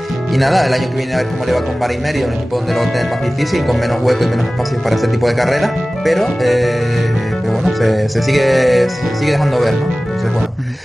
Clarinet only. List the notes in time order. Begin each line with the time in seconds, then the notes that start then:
Already playing: G#4
0.46 B4
1.13 A4
1.48 A4
2.70 E5
3.21 C#5
3.39 B4
3.72 C#5
3.88 C#5
4.08 A4
4.43 B4
4.59 A4
4.76 G#4
4.95 A4
5.45 E5
5.96 D5
6.12 C#5
6.46 D5
6.63 D5
6.80 A4
7.15 B4
7.31 A4
7.48 G#4
7.65 A4
8.17 D5
8.67 C#5
8.86 B4
9.19 C#5
9.37 C#5
9.55 A4
9.90 B4
10.06 A4
10.22 G#4
10.39 A4